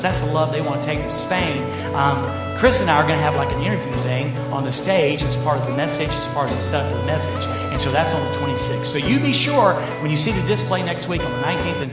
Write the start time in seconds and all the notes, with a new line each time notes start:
0.10 B2 F#3 A3 B3 D4 A4 C#5, kick, ride
0.53 D4 A4 C#5, ride
0.95 D4 A4 C#5, kick, ride
1.00 E4
1.37 F#2 B2 F#3 A3 D4 A4 C#5, snare, ride
1.42 A4
1.79 D4 A4 E5, ride
1.84 B4
2.23 D4 A4 C#5, ride
2.28 E5
2.65 F#2 D4 A4 B4 C#5, kick, ride
3.08 D4 A4 C#5, ride
3.49 B2 D4 A4 C#5, kick, ride
3.92 B2 F#3 A3 D4 A4 C#5, snare, ride
4.36 D4 A4 C#5, ride
4.78 D4 A4 C#5, snare, ride
5.20 B2 B3 D4 A4 C#5, kick, ride
5.63 D4 A4 C#5, ride
6.06 D4 E4 A4 C#5, kick, ride
6.47 F#2 B2 F#3 A3 D4 A4 C#5, snare, ride
6.90 D4 A4 B4 C#5, ride
7.32 D4 A4 C#5, snare, ride
7.36 E5
7.74 F#2 D4 A4 B4 E5, kick, ride
8.17 D4 A4 C#5, ride
8.59 B2 D4 A4 C#5, ride
9.02 B2 F#3 A3 D4 A4 C#5, snare, ride
9.06 F#4
9.44 D4 A4 C#5, ride
9.87 D4 A4 E5, snare, ride
9.91 B4
10.29 B2 B3 D4 A4 B4, kick, ride
10.72 D4 A4 C#5, ride
11.14 D4 A4 D5, kick, ride
11.19 B4
11.57 F#2 B2 F#3 A3 D4 A4 C#5, snare, ride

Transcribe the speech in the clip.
that's the love they want to take to Spain. Um, Chris and I are going to have like an interview thing on the stage as part of the message, as far as the setup of the message. And so that's on the 26th. So you be sure when you see the display next week on the 19th and